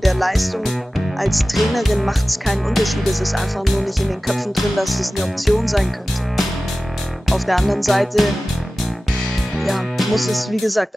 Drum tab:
CC |------------|------------|------------|------------|
HH |x-x-x-------|x-x-x-x-x-x-|x-x-x-x-x-x-|x-x-x-x-x-x-|
SD |----------o-|------o-----|------o-----|------o-----|
T1 |------o-----|------------|------------|------------|
T2 |--------o---|------------|------------|------------|
BD |o-o------o--|o-o---------|o-o---------|o-o---------|

CC |------------|x-----------|
HH |x-x-x-x-x-x-|--x-x-x-x-x-|
SD |------o-----|------o-----|
T1 |------------|------------|
T2 |------------|------------|
BD |o-o---------|o-o---------|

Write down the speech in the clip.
der Leistung als Trainerin macht es keinen Unterschied. Es ist einfach nur nicht in den Köpfen drin, dass es eine mhm. Option sein könnte. Auf der anderen Seite, ja, muss es, wie gesagt,